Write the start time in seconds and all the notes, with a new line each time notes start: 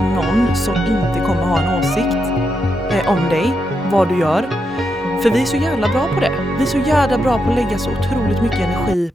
Already playing: F#1 F#2 F#3 C#4 F#4 G#4 A#4 F#5
0.22 A#2 C#5
0.49 F#2
0.76 F3 F#5
1.03 A#2
1.30 F#2
1.56 F#2 F5
1.83 C#3 D#5
2.10 F#3
2.36 A#2
2.63 F#2
2.90 A#2 C#5
2.97 B4
3.04 C#5
3.17 C#3 A#4
3.44 F#2
3.71 C#3
3.97 F#1 F#2 A#5
4.24 F#2
4.51 A#2 G#4
4.78 F#2 A#4
5.05 F3
5.31 A#2
5.58 F#2
5.85 F#2 C#5
6.04 G#5
6.12 C#3
6.38 F#3
6.65 A#2
6.92 F#2
7.19 A#2 B4
7.46 F#2
7.73 C#3
7.99 F#2
8.26 F#2
8.53 F#2 F#5
8.79 A#2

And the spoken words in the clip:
någon som inte kommer ha en åsikt eh, om dig, vad du gör. För vi är så jävla bra på det. Vi är så jävla bra på att lägga så otroligt mycket energi